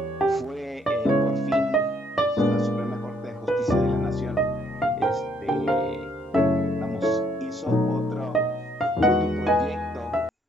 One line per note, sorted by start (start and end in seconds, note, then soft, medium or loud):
0.00 1.02 E2 medium
0.00 1.04 D3 medium
0.00 1.05 E3 medium
0.00 1.06 G3 medium
0.00 1.04 B3 soft
0.00 1.05 E4 medium
0.00 0.19 G4 medium
0.00 0.20 C#5 medium
0.21 0.32 G4 medium
0.86 1.05 D5 medium
1.05 2.38 C#3 medium
1.05 2.36 G#3 soft
1.05 2.37 B3 soft
1.05 2.38 E4 medium
1.05 1.51 C#5 medium
1.52 1.71 E5 loud
1.74 2.17 D#5 medium
2.18 3.56 D5 loud
2.37 3.70 A#2 medium
2.37 3.70 G#3 medium
2.37 3.70 B3 medium
2.37 3.71 D4 medium
3.48 3.71 B4 medium
3.68 6.34 D#2 soft
3.68 6.35 C3 soft
3.68 6.36 G3 soft
3.68 4.39 D5 medium
3.72 5.00 F4 medium
3.72 5.00 G4 medium
4.37 4.79 D#5 medium
4.82 4.87 F5 medium
5.02 5.67 A#4 medium
5.02 5.67 C5 medium
5.02 5.47 G5 medium
5.47 6.35 D3 soft
5.47 6.36 A#3 soft
5.47 6.36 G4 soft
5.47 5.68 G5 medium
5.68 6.31 A#4 medium
5.68 6.31 C5 medium
5.68 6.31 F5 medium
6.34 7.67 F#2 soft
6.34 7.68 C#3 soft
6.34 7.68 A3 soft
6.34 7.02 A4 medium
6.34 7.01 C#5 medium
6.34 6.97 E5 medium
6.38 7.02 E4 medium
7.02 7.65 E4 medium
7.02 8.31 A4 medium
7.02 8.31 C#5 medium
7.67 9.00 B2 medium
7.67 9.01 F#3 soft
7.67 9.02 A3 soft
7.72 9.03 D#4 medium
8.35 8.82 D#5 medium
8.81 9.00 F5 medium
8.97 10.29 E2 medium
8.97 10.29 D#3 soft
9.03 10.29 G#3 soft
9.03 9.46 B4 medium
9.03 9.47 D#5 medium
9.03 9.49 F#5 loud
9.08 10.29 F#4 medium
9.47 10.29 B4 medium
9.47 10.29 D#5 medium
9.47 10.09 G#5 medium
10.13 10.29 E5 medium